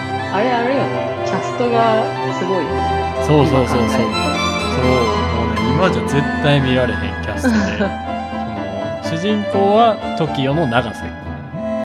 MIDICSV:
0, 0, Header, 1, 5, 480
1, 0, Start_track
1, 0, Tempo, 487805
1, 682, Time_signature, 2, 2, 24, 8
1, 5478, Tempo, 504626
1, 7398, Tempo, 492207
1, 11544, End_track
2, 0, Start_track
2, 0, Title_t, "Violin"
2, 0, Program_c, 0, 40
2, 0, Note_on_c, 0, 79, 93
2, 192, Note_on_c, 0, 81, 85
2, 207, Note_off_c, 0, 79, 0
2, 324, Note_on_c, 0, 83, 85
2, 339, Note_off_c, 0, 81, 0
2, 567, Note_on_c, 0, 81, 80
2, 582, Note_off_c, 0, 83, 0
2, 681, Note_on_c, 0, 79, 92
2, 695, Note_off_c, 0, 81, 0
2, 929, Note_on_c, 0, 76, 88
2, 944, Note_off_c, 0, 79, 0
2, 1161, Note_off_c, 0, 76, 0
2, 1167, Note_on_c, 0, 77, 96
2, 1648, Note_on_c, 0, 79, 98
2, 1663, Note_off_c, 0, 77, 0
2, 2126, Note_on_c, 0, 81, 92
2, 2140, Note_off_c, 0, 79, 0
2, 2249, Note_on_c, 0, 83, 94
2, 2264, Note_off_c, 0, 81, 0
2, 2497, Note_on_c, 0, 81, 83
2, 2512, Note_off_c, 0, 83, 0
2, 2611, Note_off_c, 0, 81, 0
2, 2624, Note_on_c, 0, 79, 101
2, 3087, Note_off_c, 0, 79, 0
2, 3102, Note_on_c, 0, 76, 93
2, 3181, Note_off_c, 0, 76, 0
2, 3342, Note_on_c, 0, 84, 114
2, 4036, Note_off_c, 0, 84, 0
2, 4053, Note_on_c, 0, 88, 125
2, 4283, Note_off_c, 0, 88, 0
2, 4292, Note_on_c, 0, 86, 120
2, 4513, Note_off_c, 0, 86, 0
2, 4519, Note_on_c, 0, 88, 127
2, 4598, Note_off_c, 0, 88, 0
2, 4752, Note_on_c, 0, 84, 127
2, 4990, Note_on_c, 0, 83, 113
2, 5005, Note_off_c, 0, 84, 0
2, 5234, Note_off_c, 0, 83, 0
2, 5477, Note_on_c, 0, 84, 123
2, 5553, Note_off_c, 0, 84, 0
2, 5718, Note_on_c, 0, 83, 95
2, 5794, Note_off_c, 0, 83, 0
2, 5960, Note_on_c, 0, 81, 98
2, 6424, Note_off_c, 0, 81, 0
2, 6430, Note_on_c, 0, 80, 84
2, 7144, Note_off_c, 0, 80, 0
2, 7406, Note_on_c, 0, 76, 76
2, 7484, Note_off_c, 0, 76, 0
2, 7639, Note_on_c, 0, 79, 82
2, 7860, Note_off_c, 0, 79, 0
2, 7866, Note_on_c, 0, 77, 76
2, 7995, Note_on_c, 0, 79, 77
2, 8010, Note_off_c, 0, 77, 0
2, 8228, Note_off_c, 0, 79, 0
2, 8234, Note_on_c, 0, 77, 73
2, 8348, Note_on_c, 0, 76, 90
2, 8363, Note_off_c, 0, 77, 0
2, 8823, Note_off_c, 0, 76, 0
2, 8827, Note_on_c, 0, 74, 86
2, 9300, Note_on_c, 0, 76, 95
2, 9315, Note_off_c, 0, 74, 0
2, 9769, Note_off_c, 0, 76, 0
2, 9775, Note_on_c, 0, 77, 80
2, 10013, Note_off_c, 0, 77, 0
2, 10022, Note_on_c, 0, 79, 79
2, 10100, Note_off_c, 0, 79, 0
2, 10260, Note_on_c, 0, 80, 78
2, 10739, Note_off_c, 0, 80, 0
2, 11247, Note_on_c, 0, 76, 77
2, 11544, Note_off_c, 0, 76, 0
2, 11544, End_track
3, 0, Start_track
3, 0, Title_t, "Violin"
3, 0, Program_c, 1, 40
3, 0, Note_on_c, 1, 76, 65
3, 84, Note_on_c, 1, 79, 53
3, 99, Note_off_c, 1, 76, 0
3, 195, Note_off_c, 1, 79, 0
3, 201, Note_on_c, 1, 76, 56
3, 322, Note_on_c, 1, 79, 52
3, 337, Note_off_c, 1, 76, 0
3, 446, Note_on_c, 1, 76, 59
3, 461, Note_off_c, 1, 79, 0
3, 568, Note_on_c, 1, 79, 55
3, 582, Note_off_c, 1, 76, 0
3, 680, Note_off_c, 1, 79, 0
3, 686, Note_on_c, 1, 74, 61
3, 819, Note_on_c, 1, 71, 53
3, 834, Note_off_c, 1, 74, 0
3, 939, Note_on_c, 1, 74, 60
3, 954, Note_off_c, 1, 71, 0
3, 1057, Note_on_c, 1, 71, 57
3, 1072, Note_off_c, 1, 74, 0
3, 1170, Note_off_c, 1, 71, 0
3, 1177, Note_on_c, 1, 74, 59
3, 1301, Note_on_c, 1, 71, 59
3, 1316, Note_off_c, 1, 74, 0
3, 1426, Note_on_c, 1, 74, 63
3, 1440, Note_off_c, 1, 71, 0
3, 1548, Note_on_c, 1, 71, 54
3, 1562, Note_off_c, 1, 74, 0
3, 1655, Note_off_c, 1, 71, 0
3, 1662, Note_on_c, 1, 72, 64
3, 1780, Note_on_c, 1, 76, 59
3, 1794, Note_off_c, 1, 72, 0
3, 1898, Note_on_c, 1, 72, 66
3, 1913, Note_off_c, 1, 76, 0
3, 2012, Note_on_c, 1, 76, 55
3, 2027, Note_off_c, 1, 72, 0
3, 2129, Note_off_c, 1, 76, 0
3, 2153, Note_on_c, 1, 72, 59
3, 2262, Note_on_c, 1, 76, 55
3, 2277, Note_off_c, 1, 72, 0
3, 2388, Note_on_c, 1, 72, 59
3, 2403, Note_off_c, 1, 76, 0
3, 2511, Note_on_c, 1, 76, 59
3, 2526, Note_off_c, 1, 72, 0
3, 2611, Note_off_c, 1, 76, 0
3, 2617, Note_on_c, 1, 72, 62
3, 2739, Note_on_c, 1, 76, 60
3, 2754, Note_off_c, 1, 72, 0
3, 2854, Note_on_c, 1, 72, 68
3, 2869, Note_off_c, 1, 76, 0
3, 2970, Note_on_c, 1, 76, 63
3, 2985, Note_off_c, 1, 72, 0
3, 3082, Note_off_c, 1, 76, 0
3, 3088, Note_on_c, 1, 72, 70
3, 3212, Note_on_c, 1, 76, 63
3, 3226, Note_off_c, 1, 72, 0
3, 3325, Note_on_c, 1, 72, 68
3, 3340, Note_off_c, 1, 76, 0
3, 3465, Note_on_c, 1, 76, 60
3, 3480, Note_off_c, 1, 72, 0
3, 3567, Note_off_c, 1, 76, 0
3, 3573, Note_on_c, 1, 69, 75
3, 3693, Note_on_c, 1, 72, 67
3, 3708, Note_off_c, 1, 69, 0
3, 3800, Note_on_c, 1, 69, 71
3, 3815, Note_off_c, 1, 72, 0
3, 3922, Note_on_c, 1, 72, 67
3, 3937, Note_off_c, 1, 69, 0
3, 4039, Note_off_c, 1, 72, 0
3, 4045, Note_on_c, 1, 69, 76
3, 4155, Note_on_c, 1, 65, 67
3, 4169, Note_off_c, 1, 69, 0
3, 4280, Note_on_c, 1, 69, 76
3, 4295, Note_off_c, 1, 65, 0
3, 4401, Note_on_c, 1, 65, 71
3, 4416, Note_off_c, 1, 69, 0
3, 4515, Note_off_c, 1, 65, 0
3, 4521, Note_on_c, 1, 68, 84
3, 4649, Note_on_c, 1, 71, 72
3, 4664, Note_off_c, 1, 68, 0
3, 4759, Note_on_c, 1, 68, 79
3, 4774, Note_off_c, 1, 71, 0
3, 4892, Note_on_c, 1, 71, 69
3, 4907, Note_off_c, 1, 68, 0
3, 4994, Note_off_c, 1, 71, 0
3, 5000, Note_on_c, 1, 68, 79
3, 5121, Note_on_c, 1, 71, 71
3, 5135, Note_off_c, 1, 68, 0
3, 5246, Note_on_c, 1, 68, 72
3, 5260, Note_off_c, 1, 71, 0
3, 5366, Note_on_c, 1, 71, 63
3, 5381, Note_off_c, 1, 68, 0
3, 5483, Note_off_c, 1, 71, 0
3, 5497, Note_on_c, 1, 69, 83
3, 5707, Note_off_c, 1, 69, 0
3, 5720, Note_on_c, 1, 67, 76
3, 5796, Note_off_c, 1, 67, 0
3, 5955, Note_on_c, 1, 65, 68
3, 6434, Note_on_c, 1, 64, 65
3, 6449, Note_off_c, 1, 65, 0
3, 7206, Note_off_c, 1, 64, 0
3, 7403, Note_on_c, 1, 64, 56
3, 7481, Note_off_c, 1, 64, 0
3, 7643, Note_on_c, 1, 64, 50
3, 7721, Note_off_c, 1, 64, 0
3, 7881, Note_on_c, 1, 64, 50
3, 7959, Note_off_c, 1, 64, 0
3, 8128, Note_on_c, 1, 64, 54
3, 8206, Note_off_c, 1, 64, 0
3, 8354, Note_on_c, 1, 64, 59
3, 8433, Note_off_c, 1, 64, 0
3, 8595, Note_on_c, 1, 64, 63
3, 8673, Note_off_c, 1, 64, 0
3, 8820, Note_on_c, 1, 64, 59
3, 8898, Note_off_c, 1, 64, 0
3, 9059, Note_on_c, 1, 64, 60
3, 9137, Note_off_c, 1, 64, 0
3, 9293, Note_on_c, 1, 69, 67
3, 9371, Note_off_c, 1, 69, 0
3, 9519, Note_on_c, 1, 69, 63
3, 9597, Note_off_c, 1, 69, 0
3, 9763, Note_on_c, 1, 69, 58
3, 9841, Note_off_c, 1, 69, 0
3, 10010, Note_on_c, 1, 69, 51
3, 10088, Note_off_c, 1, 69, 0
3, 10247, Note_on_c, 1, 64, 50
3, 10325, Note_off_c, 1, 64, 0
3, 10505, Note_on_c, 1, 64, 47
3, 10584, Note_off_c, 1, 64, 0
3, 10737, Note_on_c, 1, 64, 43
3, 10815, Note_off_c, 1, 64, 0
3, 10975, Note_on_c, 1, 64, 41
3, 11053, Note_off_c, 1, 64, 0
3, 11236, Note_on_c, 1, 64, 51
3, 11544, Note_off_c, 1, 64, 0
3, 11544, End_track
4, 0, Start_track
4, 0, Title_t, "Viola"
4, 0, Program_c, 2, 41
4, 0, Note_on_c, 2, 64, 60
4, 92, Note_on_c, 2, 67, 59
4, 107, Note_off_c, 2, 64, 0
4, 206, Note_off_c, 2, 67, 0
4, 214, Note_on_c, 2, 64, 59
4, 333, Note_on_c, 2, 67, 55
4, 348, Note_off_c, 2, 64, 0
4, 458, Note_on_c, 2, 64, 57
4, 473, Note_off_c, 2, 67, 0
4, 571, Note_on_c, 2, 67, 59
4, 585, Note_off_c, 2, 64, 0
4, 675, Note_off_c, 2, 67, 0
4, 681, Note_on_c, 2, 65, 72
4, 817, Note_on_c, 2, 67, 60
4, 832, Note_off_c, 2, 65, 0
4, 941, Note_on_c, 2, 65, 64
4, 955, Note_off_c, 2, 67, 0
4, 1056, Note_on_c, 2, 67, 60
4, 1071, Note_off_c, 2, 65, 0
4, 1166, Note_off_c, 2, 67, 0
4, 1172, Note_on_c, 2, 65, 64
4, 1298, Note_on_c, 2, 67, 59
4, 1313, Note_off_c, 2, 65, 0
4, 1406, Note_on_c, 2, 65, 56
4, 1420, Note_off_c, 2, 67, 0
4, 1533, Note_on_c, 2, 67, 59
4, 1548, Note_off_c, 2, 65, 0
4, 1648, Note_off_c, 2, 67, 0
4, 1660, Note_on_c, 2, 67, 70
4, 1776, Note_on_c, 2, 64, 64
4, 1791, Note_off_c, 2, 67, 0
4, 1889, Note_on_c, 2, 67, 61
4, 1904, Note_off_c, 2, 64, 0
4, 2014, Note_on_c, 2, 64, 59
4, 2029, Note_off_c, 2, 67, 0
4, 2120, Note_off_c, 2, 64, 0
4, 2126, Note_on_c, 2, 67, 64
4, 2257, Note_on_c, 2, 64, 58
4, 2272, Note_off_c, 2, 67, 0
4, 2376, Note_on_c, 2, 67, 57
4, 2391, Note_off_c, 2, 64, 0
4, 2496, Note_on_c, 2, 64, 59
4, 2511, Note_off_c, 2, 67, 0
4, 2595, Note_off_c, 2, 64, 0
4, 2601, Note_on_c, 2, 67, 68
4, 2734, Note_on_c, 2, 64, 66
4, 2749, Note_off_c, 2, 67, 0
4, 2853, Note_on_c, 2, 67, 68
4, 2868, Note_off_c, 2, 64, 0
4, 2965, Note_on_c, 2, 64, 68
4, 2980, Note_off_c, 2, 67, 0
4, 3083, Note_off_c, 2, 64, 0
4, 3089, Note_on_c, 2, 67, 68
4, 3215, Note_on_c, 2, 64, 64
4, 3229, Note_off_c, 2, 67, 0
4, 3338, Note_on_c, 2, 67, 63
4, 3352, Note_off_c, 2, 64, 0
4, 3459, Note_on_c, 2, 64, 60
4, 3474, Note_off_c, 2, 67, 0
4, 3574, Note_off_c, 2, 64, 0
4, 3593, Note_on_c, 2, 60, 80
4, 3696, Note_on_c, 2, 64, 72
4, 3710, Note_off_c, 2, 60, 0
4, 3814, Note_on_c, 2, 60, 70
4, 3829, Note_off_c, 2, 64, 0
4, 3930, Note_on_c, 2, 64, 73
4, 3945, Note_off_c, 2, 60, 0
4, 4047, Note_off_c, 2, 64, 0
4, 4060, Note_on_c, 2, 65, 79
4, 4183, Note_on_c, 2, 62, 72
4, 4197, Note_off_c, 2, 65, 0
4, 4303, Note_on_c, 2, 65, 70
4, 4318, Note_off_c, 2, 62, 0
4, 4415, Note_on_c, 2, 62, 68
4, 4430, Note_off_c, 2, 65, 0
4, 4528, Note_off_c, 2, 62, 0
4, 4537, Note_on_c, 2, 56, 83
4, 4646, Note_on_c, 2, 59, 74
4, 4661, Note_off_c, 2, 56, 0
4, 4769, Note_on_c, 2, 56, 73
4, 4784, Note_off_c, 2, 59, 0
4, 4888, Note_on_c, 2, 59, 77
4, 4903, Note_off_c, 2, 56, 0
4, 5001, Note_off_c, 2, 59, 0
4, 5007, Note_on_c, 2, 56, 76
4, 5123, Note_on_c, 2, 59, 72
4, 5137, Note_off_c, 2, 56, 0
4, 5242, Note_on_c, 2, 56, 70
4, 5257, Note_off_c, 2, 59, 0
4, 5363, Note_on_c, 2, 59, 68
4, 5378, Note_off_c, 2, 56, 0
4, 5481, Note_off_c, 2, 59, 0
4, 5493, Note_on_c, 2, 57, 85
4, 5950, Note_on_c, 2, 59, 74
4, 5964, Note_off_c, 2, 57, 0
4, 6421, Note_off_c, 2, 59, 0
4, 6427, Note_on_c, 2, 59, 67
4, 6857, Note_off_c, 2, 59, 0
4, 6917, Note_on_c, 2, 59, 59
4, 6993, Note_off_c, 2, 59, 0
4, 7159, Note_on_c, 2, 62, 63
4, 7235, Note_off_c, 2, 62, 0
4, 7393, Note_on_c, 2, 60, 61
4, 7471, Note_off_c, 2, 60, 0
4, 7632, Note_on_c, 2, 60, 46
4, 7710, Note_off_c, 2, 60, 0
4, 7867, Note_on_c, 2, 60, 51
4, 7945, Note_off_c, 2, 60, 0
4, 8112, Note_on_c, 2, 60, 48
4, 8190, Note_off_c, 2, 60, 0
4, 8348, Note_on_c, 2, 62, 64
4, 8426, Note_off_c, 2, 62, 0
4, 8582, Note_on_c, 2, 62, 55
4, 8660, Note_off_c, 2, 62, 0
4, 8815, Note_on_c, 2, 62, 65
4, 8893, Note_off_c, 2, 62, 0
4, 9052, Note_on_c, 2, 62, 60
4, 9130, Note_off_c, 2, 62, 0
4, 9292, Note_on_c, 2, 60, 70
4, 9370, Note_off_c, 2, 60, 0
4, 9533, Note_on_c, 2, 60, 55
4, 9611, Note_off_c, 2, 60, 0
4, 9787, Note_on_c, 2, 62, 59
4, 9865, Note_off_c, 2, 62, 0
4, 10030, Note_on_c, 2, 62, 49
4, 10108, Note_off_c, 2, 62, 0
4, 10280, Note_on_c, 2, 59, 53
4, 10358, Note_off_c, 2, 59, 0
4, 10527, Note_on_c, 2, 59, 44
4, 10605, Note_off_c, 2, 59, 0
4, 10762, Note_on_c, 2, 59, 44
4, 10840, Note_off_c, 2, 59, 0
4, 11005, Note_on_c, 2, 59, 42
4, 11083, Note_off_c, 2, 59, 0
4, 11249, Note_on_c, 2, 60, 54
4, 11544, Note_off_c, 2, 60, 0
4, 11544, End_track
5, 0, Start_track
5, 0, Title_t, "Cello"
5, 0, Program_c, 3, 42
5, 0, Note_on_c, 3, 48, 75
5, 139, Note_off_c, 3, 48, 0
5, 199, Note_on_c, 3, 48, 73
5, 625, Note_off_c, 3, 48, 0
5, 689, Note_on_c, 3, 47, 72
5, 1109, Note_off_c, 3, 47, 0
5, 1166, Note_on_c, 3, 47, 73
5, 1587, Note_off_c, 3, 47, 0
5, 1648, Note_on_c, 3, 48, 77
5, 2071, Note_off_c, 3, 48, 0
5, 2132, Note_on_c, 3, 48, 72
5, 2552, Note_off_c, 3, 48, 0
5, 2614, Note_on_c, 3, 40, 78
5, 3034, Note_off_c, 3, 40, 0
5, 3102, Note_on_c, 3, 40, 81
5, 3521, Note_off_c, 3, 40, 0
5, 3587, Note_on_c, 3, 45, 87
5, 3997, Note_off_c, 3, 45, 0
5, 4054, Note_on_c, 3, 41, 85
5, 4471, Note_off_c, 3, 41, 0
5, 4529, Note_on_c, 3, 40, 91
5, 4945, Note_off_c, 3, 40, 0
5, 4998, Note_on_c, 3, 40, 90
5, 5422, Note_off_c, 3, 40, 0
5, 5478, Note_on_c, 3, 41, 83
5, 5954, Note_on_c, 3, 38, 78
5, 5968, Note_off_c, 3, 41, 0
5, 6422, Note_off_c, 3, 38, 0
5, 6428, Note_on_c, 3, 40, 68
5, 7187, Note_off_c, 3, 40, 0
5, 7391, Note_on_c, 3, 45, 59
5, 7469, Note_off_c, 3, 45, 0
5, 7638, Note_on_c, 3, 45, 58
5, 7716, Note_off_c, 3, 45, 0
5, 7884, Note_on_c, 3, 45, 54
5, 7962, Note_off_c, 3, 45, 0
5, 8109, Note_on_c, 3, 45, 64
5, 8187, Note_off_c, 3, 45, 0
5, 8356, Note_on_c, 3, 44, 69
5, 8434, Note_off_c, 3, 44, 0
5, 8582, Note_on_c, 3, 44, 63
5, 8660, Note_off_c, 3, 44, 0
5, 8819, Note_on_c, 3, 44, 68
5, 8897, Note_off_c, 3, 44, 0
5, 9059, Note_on_c, 3, 44, 70
5, 9137, Note_off_c, 3, 44, 0
5, 9297, Note_on_c, 3, 45, 72
5, 9375, Note_off_c, 3, 45, 0
5, 9536, Note_on_c, 3, 45, 65
5, 9614, Note_off_c, 3, 45, 0
5, 9773, Note_on_c, 3, 38, 58
5, 9851, Note_off_c, 3, 38, 0
5, 10011, Note_on_c, 3, 38, 57
5, 10089, Note_off_c, 3, 38, 0
5, 10247, Note_on_c, 3, 40, 55
5, 10325, Note_off_c, 3, 40, 0
5, 10493, Note_on_c, 3, 40, 49
5, 10571, Note_off_c, 3, 40, 0
5, 10740, Note_on_c, 3, 40, 50
5, 10818, Note_off_c, 3, 40, 0
5, 10982, Note_on_c, 3, 40, 52
5, 11060, Note_off_c, 3, 40, 0
5, 11230, Note_on_c, 3, 45, 54
5, 11544, Note_off_c, 3, 45, 0
5, 11544, End_track
0, 0, End_of_file